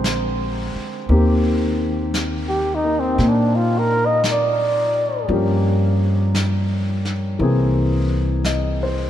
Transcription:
Already playing: A#1 D3 G#3 C4 G4
0.04 brush sweep, snare, hi-hat pedal
0.75 muted upright bass stroke
1.09 D#2 D#3 A#3 C4 G4, brush sweep
2.14 brush sweep, snare, hi-hat pedal
2.49 G4
2.75 D#4
2.84 A#3 D#4
3.00 C4
3.18 A#2, brush sweep, snare
3.29 D4
3.56 F4
3.79 A#4
4.06 D#5
4.24 brush sweep, snare, hi-hat pedal
4.31 D5
5.29 G2 F3 A#3 C#4 G4, brush sweep
6.35 brush sweep, snare, hi-hat pedal
7.05 snare
7.39 C2 E3 A#3 C4, brush sweep
7.43 G#4
8.44 D#5, brush sweep, snare, hi-hat pedal
8.83 C5

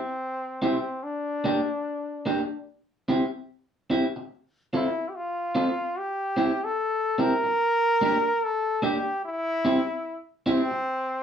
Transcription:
Already playing: C4
0.62 C4 E4 G4
1.04 D4
1.44 A#3 D4 G4
2.26 A#3 D4 G4
3.08 C4 E4 G4
3.90 C4 E4 G4
4.16 muted clean electric guitar stroke
4.73 C4 E4 F4 A4
5.09 G4
5.17 F4
5.55 C4 F4 A4
5.98 G4
6.37 C4 E4 G4
6.64 A4
7.18 C4 E4 G4 A#4
7.44 muted clean electric guitar stroke
8.01 A#3 D4 G4
8.44 A4
8.82 A#3 D4 G4
9.25 E4
9.65 C4 E4 G4
10.46 C4 E4 G4
10.71 muted clean electric guitar stroke

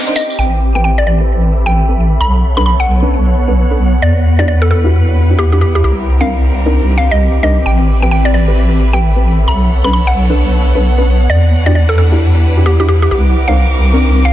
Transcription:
Already playing: C4 G4 A#4 D#5 D6
0.07 D4 D#4 A#4 C5, closed hi-hat
0.16 D#5, open hi-hat, tambourine
0.30 tambourine
0.39 A1 C4 E4 G4 A4 B4 G5
0.54 E5
0.75 C4 G4 A4 B4 G5
0.83 G5 B5
0.98 D5
1.07 D5
1.21 C4 G4 A4 B4
1.66 C4 G4 A4 B4 G5
1.89 C4 G4 A4 B4
2.20 B1 B3 A4 C#5 F#5 B5
2.51 C#5
2.57 C#4 D4 A4 B4 B5
2.66 B5
2.80 F#5
3.02 C#4 D4 A4 B4
3.48 C#4 D4 A4 B4
3.71 C#4 D4 A4 B4
4.02 E2 G3 E4 B4 D5
4.27 B4
4.39 D4 E4 F#4 G4 D5
4.48 D5 F#5
4.62 A4
4.71 A4
4.84 D4 E4 F#4 G4
5.30 D4 E4 F#4 G4
5.39 G4
5.52 D4 E4 F#4 G4
5.61 G4
5.75 G4
5.84 C2 C4 G4 A#4
5.94 G4
6.21 C4 D4 D#4 A#4 F5
6.32 D6
6.66 C4 D4 D#4 A#4
6.98 F5
7.11 D#5
7.43 C4 D4 D#4 A#4 D#5
7.66 A1 C4 E4 A4 B4 G5
7.82 E5 B5
8.02 C4 G4 A4 B4 G5
8.11 G5
8.25 D5
8.34 D5
8.48 C4 G4 A4 B4
8.93 C4 G4 A4 B4 G5
9.16 C4 G4 A4 B4
9.48 B1 B3 A4 C#5 F#5 B5
9.67 C#5
9.84 C#4 D4 A4 B4 B5
9.93 B5
10.07 F#5
10.30 C#4 D4 A4 B4
10.75 C#4 D4 A4 B4
10.98 C#4 D4 A4 B4
11.29 E2 G3 D4 E4 B4 D5
11.58 B4
11.66 D4 E4 F#4 G4 D5
11.75 D5
11.89 A4 F#5
11.98 A4
12.12 D4 E4 F#4 G4
12.57 D4 E4 F#4 G4
12.66 G4
12.80 D4 E4 F#4 G4
12.89 G4
13.02 G4
13.11 C2 C4 G4 A#4 D6
13.20 D6
13.36 G4
13.48 C4 D4 D#4 A#4 F5
13.93 C4 D4 D#4 A#4
14.25 F5

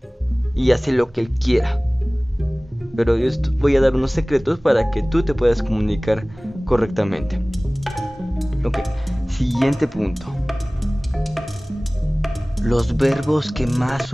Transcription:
0.20 B1
0.31 A#3
0.53 F#1 F#3
0.64 B1 D#3
0.86 B2
0.97 A#2
1.18 A#3
1.29 B1
1.40 F#3
1.51 D#3
1.73 B2
1.84 B1 A#2
2.06 A#3
2.28 F#1 F#3
2.39 B1 D#3
2.61 B2
2.72 A#2
2.94 A#3
3.05 B1
3.16 F#3
3.27 D#3
3.37 B1
3.48 B2
3.59 A#2
3.70 F#1
3.81 A3
4.03 E1 F#3
4.14 F#1 E3
4.36 C#3
4.47 A2
4.69 A3
4.80 F#1
4.91 F#3
5.02 E3
5.24 C#3
5.35 F#1 A2
5.57 A3
5.78 E1 F#3
5.89 F#1 E3
6.11 C#3
6.22 A2
6.44 A3
6.55 F#3
6.66 E1 E3
6.77 A3
6.88 F#3
6.99 E3
7.10 A3
7.21 A1
7.32 F#3
7.54 F#1 E3, closed hi-hat
7.64 A1 C#3
7.76 closed hi-hat
7.83 B2, snare, closed hi-hat
7.90 closed hi-hat
7.97 A2, closed hi-hat
8.19 F#3
8.30 A1
8.41 E3, closed hi-hat
8.52 C#3
8.74 B2, snare
8.85 A1 A2, closed hi-hat
9.07 F#3, closed hi-hat
9.29 F#1 E3
9.40 A1 C#3
9.51 closed hi-hat
9.62 B2, snare
9.73 A2, closed hi-hat
9.94 F#3
10.05 A1
10.16 E3, closed hi-hat
10.27 C#3
10.38 A1
10.49 B2, snare
10.60 A2, closed hi-hat
10.71 E1
10.82 G#3, closed hi-hat
11.04 B1 E3, closed hi-hat
11.15 E1 D#3
11.26 closed hi-hat
11.37 B2, snare
11.48 G#2, closed hi-hat
11.51 closed hi-hat
11.53 closed hi-hat
11.56 closed hi-hat
11.59 closed hi-hat
11.61 closed hi-hat
11.64 closed hi-hat
11.67 G#3, closed hi-hat
11.81 E1
11.86 closed hi-hat
11.92 E3
12.03 D#3
12.24 B2, snare
12.35 E1 G#2, closed hi-hat
12.57 G#3, closed hi-hat
12.79 B1 E3, closed hi-hat
12.90 E1 D#3
13.01 closed hi-hat
13.05 closed hi-hat
13.08 B2, snare, closed hi-hat
13.23 G#2, closed hi-hat
13.45 G#3
13.56 E1 D#3
13.67 D#3, closed hi-hat
13.70 closed hi-hat
13.72 closed hi-hat
13.75 B2, closed hi-hat
13.89 B2, cross-stick, closed hi-hat
14.00 B2, cross-stick, snare

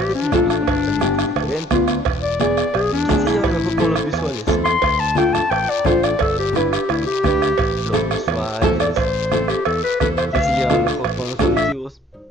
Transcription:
Already playing: G4
0.00 A1
0.15 D4
0.32 A1 D4 F4 A4, bombo low, bombo rim, high conga, low conga, low timbale, short guiro
0.50 D4, bombo rim, short guiro
0.67 G1, bombo low, bombo rim, cowbell, high conga, long guiro
1.00 B3 D4 G4, bombo rim, high conga, short guiro
1.19 bombo rim, short guiro
1.36 D2, bombo rim, cowbell, high conga, long guiro
1.70 D2 B3 D4 F4, bombo low, bombo rim, high conga, short guiro
1.88 bombo rim, short guiro
2.05 E1, bombo low, bombo rim, cowbell, high conga, long guiro
2.23 D5
2.39 B3 E4 G#4 D5, bombo rim, high conga, short guiro
2.57 bombo rim, short guiro
2.74 B1 G#4, bombo rim, cowbell, high conga, long guiro
2.92 E2 D4
3.09 D2 B3 E4 G#4, bombo low, bombo rim, high conga, low conga, low timbale, short guiro
3.27 B1 E4, bombo rim, short guiro
3.44 A1, bombo low, bombo rim, cowbell, high conga, long guiro
3.77 C4 E4 A4, bombo rim, high conga, short guiro
3.96 bombo rim, short guiro
4.13 E2, bombo rim, cowbell, high conga, long guiro
4.47 E2 C4 E4 A4, bombo low, bombo rim, high conga, low timbale, short guiro
4.64 C6, bombo rim, short guiro
4.81 D2, bombo low, bombo rim, cowbell, high conga, long guiro
5.00 A5
5.15 D4 F4 A4 G5, bombo rim, high conga, short guiro
5.33 A5, bombo rim, low conga, short guiro
5.50 A1 G5, bombo rim, cowbell, high conga, long guiro
5.70 D5
5.85 A1 D4 F4 A4 C5, bombo low, bombo rim, high conga, low conga, short guiro
6.03 D5, bombo rim, short guiro
6.19 G1 A4, bombo low, bombo rim, cowbell, high conga, long guiro
6.39 G4
6.53 D4 E4 G4 B4, bombo rim, high conga, short guiro
6.73 G4, bombo rim, short guiro
6.89 D2 E4, bombo rim, cowbell, high conga, long guiro
7.07 G4
7.24 D2 D4 G4 B4, bombo low, bombo rim, high conga, short guiro
7.42 bombo rim, short guiro
7.58 A1, bombo low, bombo rim, cowbell, high conga, long guiro
7.92 C4 E4 A4, bombo rim, high conga, short guiro
8.11 bombo rim, short guiro
8.27 E2, bombo rim, cowbell, high conga, long guiro
8.62 E2 C4 E4 A4, bombo low, bombo rim, high conga, low conga, low timbale, short guiro
8.80 D5, bombo rim, short guiro
8.96 A1 C5, bombo low, bombo rim, cowbell, high conga, long guiro
9.32 C4 E4 A4, bombo rim, high conga, short guiro
9.48 G4, bombo rim, short guiro
9.65 E2 A4, bombo rim, cowbell, high conga, long guiro
9.84 B4
10.00 E2 C4 E4 A4 B4, bombo low, bombo rim, high conga, short guiro
10.17 C5, bombo rim, short guiro
10.33 D2 F5, bombo low, bombo rim, cowbell, high conga, long guiro
10.69 D4 F4 A4, bombo rim, high conga, short guiro
10.87 bombo rim, short guiro
11.04 A1, bombo rim, cowbell, long guiro
11.39 A1 D4 F4 A4, bombo low, bombo rim, high conga, low conga, low timbale, short guiro
11.56 E5, bombo rim, short guiro

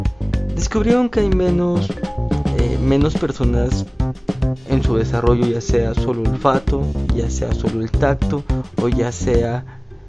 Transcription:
0.05 kick, closed hi-hat
0.20 G#1, snare
0.34 G1, kick, closed hi-hat
0.48 snare
0.62 kick, closed hi-hat
0.77 G1
0.89 snare, closed hi-hat
1.19 G1, closed hi-hat
1.32 kick
1.47 D2, snare
1.75 G2, snare
1.90 snare
2.03 snare
2.17 A#1
2.31 D2, snare
2.45 C#2, snare
2.58 C2, kick, crash
2.74 snare
2.87 closed hi-hat
3.01 A#1, kick
3.15 snare, closed hi-hat
3.43 C2, kick, closed hi-hat
3.72 G2, kick, closed hi-hat
3.86 snare
4.00 C3, kick, closed hi-hat
4.15 snare, closed hi-hat
4.28 snare, closed hi-hat
4.42 C3, kick, closed hi-hat
4.56 open hi-hat
4.71 C#2, snare
4.85 C2, kick, closed hi-hat
5.14 closed hi-hat
5.27 C2, kick
5.42 snare, closed hi-hat
5.69 C2, kick, closed hi-hat
5.97 A#2, kick, closed hi-hat
6.12 snare
6.25 C3, kick, closed hi-hat
6.41 snare, closed hi-hat
6.54 snare, closed hi-hat
6.67 C2, kick, closed hi-hat
6.81 D2, open hi-hat
6.95 C#2, snare
7.09 C2, kick, closed hi-hat
7.24 snare
7.38 closed hi-hat
7.51 A#1, kick
7.66 snare, closed hi-hat
7.94 C2, kick, closed hi-hat
8.22 G2, kick, closed hi-hat
8.36 snare
8.50 C3, kick, closed hi-hat
8.64 snare, closed hi-hat
8.77 snare, closed hi-hat
8.92 C3, kick, closed hi-hat
9.07 open hi-hat
9.21 F#1, snare
9.34 F1, kick, closed hi-hat

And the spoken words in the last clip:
Descubrieron que hay menos, eh, menos personas en su desarrollo, ya sea solo olfato, ya sea solo el tacto o ya sea